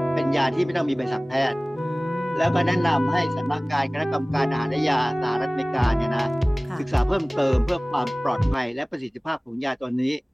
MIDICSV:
0, 0, Header, 1, 4, 480
1, 0, Start_track
1, 0, Tempo, 740741
1, 1851, Time_signature, 4, 2, 24, 8
1, 5535, End_track
2, 0, Start_track
2, 0, Title_t, "Flugelhorn"
2, 0, Program_c, 0, 56
2, 0, Note_on_c, 0, 64, 91
2, 303, Note_off_c, 0, 64, 0
2, 332, Note_on_c, 0, 68, 66
2, 408, Note_off_c, 0, 68, 0
2, 663, Note_on_c, 0, 66, 67
2, 793, Note_off_c, 0, 66, 0
2, 906, Note_on_c, 0, 68, 72
2, 1116, Note_off_c, 0, 68, 0
2, 1144, Note_on_c, 0, 71, 85
2, 1832, Note_off_c, 0, 71, 0
2, 1863, Note_on_c, 0, 71, 83
2, 2224, Note_off_c, 0, 71, 0
2, 2256, Note_on_c, 0, 69, 64
2, 2330, Note_off_c, 0, 69, 0
2, 2587, Note_on_c, 0, 67, 72
2, 2714, Note_off_c, 0, 67, 0
2, 2829, Note_on_c, 0, 68, 73
2, 3037, Note_off_c, 0, 68, 0
2, 3067, Note_on_c, 0, 66, 81
2, 3791, Note_on_c, 0, 64, 85
2, 3800, Note_off_c, 0, 66, 0
2, 4148, Note_off_c, 0, 64, 0
2, 4179, Note_on_c, 0, 68, 68
2, 4252, Note_off_c, 0, 68, 0
2, 4507, Note_on_c, 0, 66, 64
2, 4634, Note_off_c, 0, 66, 0
2, 4748, Note_on_c, 0, 68, 77
2, 4956, Note_off_c, 0, 68, 0
2, 4993, Note_on_c, 0, 71, 76
2, 5535, Note_off_c, 0, 71, 0
2, 5535, End_track
3, 0, Start_track
3, 0, Title_t, "Tine electric piano"
3, 0, Program_c, 1, 4
3, 0, Note_on_c, 1, 49, 49
3, 0, Note_on_c, 1, 59, 50
3, 0, Note_on_c, 1, 64, 48
3, 0, Note_on_c, 1, 66, 58
3, 0, Note_on_c, 1, 71, 67
3, 0, Note_on_c, 1, 75, 51
3, 45, Control_c, 1, 64, 127
3, 71, Note_off_c, 1, 71, 0
3, 1572, Note_off_c, 1, 49, 0
3, 1579, Note_off_c, 1, 59, 0
3, 1582, Note_on_c, 1, 45, 52
3, 1587, Note_off_c, 1, 75, 0
3, 1594, Note_off_c, 1, 64, 0
3, 1595, Note_on_c, 1, 52, 49
3, 1603, Note_off_c, 1, 66, 0
3, 1608, Note_on_c, 1, 59, 51
3, 1619, Note_on_c, 1, 60, 49
3, 1621, Control_c, 1, 64, 0
3, 1631, Note_on_c, 1, 62, 54
3, 1643, Note_on_c, 1, 67, 66
3, 1714, Control_c, 1, 64, 127
3, 2772, Note_off_c, 1, 45, 0
3, 2779, Note_off_c, 1, 52, 0
3, 2781, Note_on_c, 1, 51, 60
3, 2786, Note_off_c, 1, 59, 0
3, 2791, Note_off_c, 1, 60, 0
3, 2797, Note_off_c, 1, 62, 0
3, 2798, Note_on_c, 1, 61, 52
3, 2804, Note_off_c, 1, 67, 0
3, 2814, Note_on_c, 1, 77, 54
3, 2821, Control_c, 1, 64, 0
3, 2829, Note_on_c, 1, 66, 54
3, 2845, Note_on_c, 1, 68, 62
3, 2946, Control_c, 1, 64, 127
3, 3737, Note_off_c, 1, 51, 0
3, 3745, Note_off_c, 1, 61, 0
3, 3748, Note_on_c, 1, 49, 56
3, 3753, Note_off_c, 1, 77, 0
3, 3761, Note_off_c, 1, 66, 0
3, 3763, Note_on_c, 1, 59, 49
3, 3769, Note_off_c, 1, 68, 0
3, 3777, Note_on_c, 1, 75, 52
3, 3781, Control_c, 1, 64, 0
3, 3793, Note_on_c, 1, 64, 53
3, 3809, Note_on_c, 1, 66, 64
3, 3897, Control_c, 1, 64, 127
3, 5413, Note_off_c, 1, 49, 0
3, 5421, Note_off_c, 1, 59, 0
3, 5428, Note_off_c, 1, 75, 0
3, 5428, Note_on_c, 1, 45, 57
3, 5436, Note_off_c, 1, 64, 0
3, 5440, Note_on_c, 1, 52, 49
3, 5444, Note_off_c, 1, 66, 0
3, 5452, Note_on_c, 1, 59, 57
3, 5460, Control_c, 1, 64, 0
3, 5464, Note_on_c, 1, 60, 54
3, 5477, Note_on_c, 1, 62, 51
3, 5489, Note_on_c, 1, 67, 62
3, 5535, Note_off_c, 1, 45, 0
3, 5535, Note_off_c, 1, 52, 0
3, 5535, Note_off_c, 1, 59, 0
3, 5535, Note_off_c, 1, 60, 0
3, 5535, Note_off_c, 1, 62, 0
3, 5535, Note_off_c, 1, 67, 0
3, 5535, End_track
4, 0, Start_track
4, 0, Title_t, "Drums"
4, 3773, Note_on_c, 9, 36, 92
4, 3781, Note_on_c, 9, 42, 70
4, 3838, Note_off_c, 9, 36, 0
4, 3846, Note_off_c, 9, 42, 0
4, 4013, Note_on_c, 9, 42, 62
4, 4078, Note_off_c, 9, 42, 0
4, 4157, Note_on_c, 9, 42, 32
4, 4164, Note_on_c, 9, 36, 77
4, 4222, Note_off_c, 9, 42, 0
4, 4228, Note_off_c, 9, 36, 0
4, 4257, Note_on_c, 9, 42, 66
4, 4322, Note_off_c, 9, 42, 0
4, 4499, Note_on_c, 9, 36, 76
4, 4514, Note_on_c, 9, 42, 54
4, 4563, Note_off_c, 9, 36, 0
4, 4578, Note_off_c, 9, 42, 0
4, 4663, Note_on_c, 9, 42, 29
4, 4728, Note_off_c, 9, 42, 0
4, 4730, Note_on_c, 9, 42, 56
4, 4795, Note_off_c, 9, 42, 0
4, 4879, Note_on_c, 9, 36, 82
4, 4944, Note_off_c, 9, 36, 0
4, 4979, Note_on_c, 9, 42, 69
4, 5044, Note_off_c, 9, 42, 0
4, 5229, Note_on_c, 9, 42, 60
4, 5294, Note_off_c, 9, 42, 0
4, 5453, Note_on_c, 9, 36, 90
4, 5459, Note_on_c, 9, 42, 67
4, 5518, Note_off_c, 9, 36, 0
4, 5524, Note_off_c, 9, 42, 0
4, 5535, End_track
0, 0, End_of_file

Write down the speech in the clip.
เป็นยาที่ไม่ต้องมีใบสั่งแพทย์อืมแล้วก็แนะนำให้สำนักงานคณะกรรมการอาหารและยาสหรัฐอเมริกาเนี่ยนะค่ะศึกษาเพิ่มเติมเพื่อความปลอดภัยและประสิทธิภาพของยาตัวนี้